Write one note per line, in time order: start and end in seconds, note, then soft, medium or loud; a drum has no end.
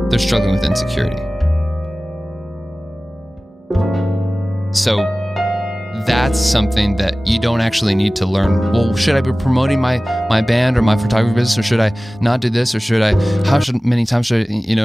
0.00 0.60 G#1 medium
0.00 3.69 F3 soft
0.00 3.75 G3 soft
0.00 3.75 A#3 soft
0.00 3.75 C4 soft
0.33 0.67 D5 medium
0.64 1.00 A#1 medium
0.71 1.80 D#5 medium
1.01 1.38 G1 medium
1.40 3.33 D#2 medium
3.37 muted upright bass stroke soft
3.70 6.07 F3 medium
3.70 6.08 A3 soft
3.75 6.05 G2 medium
3.75 6.09 A#3 soft
3.81 6.12 C#4 medium
4.98 5.33 D#5 medium
5.36 6.47 F5 medium
6.07 7.22 C2 medium
6.07 8.43 E3 soft
6.07 8.42 G#3 soft
6.07 8.45 A#3 soft
6.13 8.43 D#4 soft
7.28 8.41 E2 medium
7.28 8.22 E4 soft
7.86 8.69 F#4 soft
8.43 10.74 F2 medium
8.43 13.11 G3 soft
8.43 10.76 G#3 soft
8.43 13.12 C4 soft
8.43 13.12 D#4 medium
9.67 10.02 D#5 medium
10.07 11.17 F5 medium
10.77 13.07 G#2 medium
10.77 13.12 G#3 soft
10.77 13.13 D4 soft
13.12 13.64 G2 medium
13.12 13.64 F3 soft
13.12 13.64 G3 soft
13.12 13.64 B3 soft
13.12 13.46 D#4 medium
13.48 13.64 D#4 medium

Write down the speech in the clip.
They're struggling with insecurity. So that's something that you don't actually need to learn. Well, should I be promoting my my band or my photography business, or should I not do this, or should I? How should many times should I, you know?